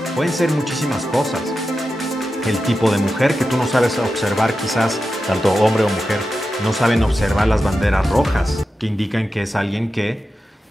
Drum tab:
CC |----------------|----------------|----------------|----------------|
RD |----------------|----------------|----------------|----------------|
HH |x-oxx-oxx-oxx-ox|x-oxx-oxx-oxx-ox|x-oxx-oxx-oxx-ox|x-oxx-oxx-oxx-ox|
SH |xx-xxx-xxx-xxx-x|xx-xxx-xxx-xxx-x|xx-xxx-xxx-xxx-x|xx-xxx-xxx-xxx-x|
CP |----------------|----------------|----------------|----------------|
SD |o-o-o-o-o-o-o-o-|o-o-o-o-o-o-o-o-|oooooooooooooooo|oooooooooooooooo|
BD |----------------|----------------|----------------|----------------|

CC |x---------------|
RD |x---x---x---x---|
HH |xxoxxxoxxxoxxxox|
SH |xx-xxx-xxx-xxx-x|
CP |----x-------x---|
SD |----------------|
BD |o---o---o---o---|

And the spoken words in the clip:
Pueden ser muchísimas cosas. El tipo de mujer que tú no sabes observar, quizás tanto hombre o mujer, no saben observar las banderas rojas que indican que es alguien que